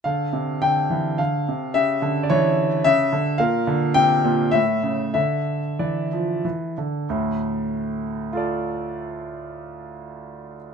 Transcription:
<<
  \new Staff \with { instrumentName = "Grand piano" } { \time 3/4 \key d \minor \tempo 4 = 98 << { f''4 g''4 f''4 | e''8.~ e''32 d''32 cis''4 e''4 | f''4 g''4 e''4 | e''4 d''4 r4 |
r2 <f' a' d''>4~ | <f' a' d''>2. | } \\ { a'2. | g'2. | bes'2 r4 | a'2. |
r2. | r2. | } >> }
  \new Staff \with { instrumentName = "Grand piano" } { \clef bass \time 3/4 \key d \minor d8 c8 d8 e8 d8 c8 | cis8 d8 e4 cis8 d8 | bes,8 d8 c8 bes,8 a,8 cis8 | d4 e8 f8 e8 d8 |
<d, a,>2.~ | <d, a,>2. | }
>>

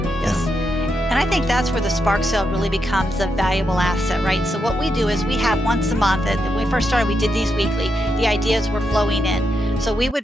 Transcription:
<<
  \new Staff \with { instrumentName = "Synth bell" } { \time 4/4 \key fis \dorian \tempo 4 = 71 r4. cis'''16 e'''4 r8. gis''8~ | gis''8 r2. fis''16 b''16 | cis'''4 r2. | }
  \new Staff \with { instrumentName = "Trumpet" } { \time 4/4 \key fis \dorian cis''8 dis''8 e''8 r8 cis''4. r8 | a'2 a'4 cis''4 | cis''8 dis''8 e''8 r8 cis''4. r8 | }
  \new Staff \with { instrumentName = "Twelve-string acoustic guitar" } { \time 4/4 \key fis \dorian cis'8 dis'8 e'8 fis'8 e'8 dis'8 cis'8 cis'8 | cis'8 e'8 e'8 fis'8 e'8 dis'8 cis'8 cis'8 | cis'8 e'8 e'8 fis'8 e'8 dis'8 cis'8 cis'8 | }
  \new Staff \with { instrumentName = "Clean electric guitar" } { \time 4/4 \key fis \dorian <e b e' gis'>8 <b e' gis'>8 <e b e' gis'>8 <b e' gis'>8 <e b e' gis'>8 <b e' gis'>8 <e b e' gis'>8 <b e' gis'>8 | <fis, cis e a cis' fis'>8 <e a cis' fis'>8 <fis, cis e a cis' fis'>8 <e a cis' fis'>8 <e a cis' fis'>8 <e a cis' fis'>8 <fis, cis e a cis' fis'>8 <e a cis' fis'>8 | <a cis' e' gis'>8 <cis' e' gis'>8 <a cis' e' gis'>8 <cis' e' gis'>8 <a cis' e' gis'>8 <cis' e' gis'>8 <a cis' e' gis'>8 <cis' e' gis'>8 | }
  \new Staff \with { instrumentName = "Analog synth pad" } { \time 4/4 \key fis \dorian <e b gis' b'>1 | <e fis cis' a'>1 | <a gis'>1 | }
  \new Staff \with { instrumentName = "Analog synth bass" } { \clef bass \time 4/4 \key fis \dorian e,,8. e,,8. fis,,4 e,,4 e,,8 | fis,,4~ fis,,16 r16 e,,4 fis,,4. | a,,8. a,,8. gis,,4 a,,4 e,,8 | }
>>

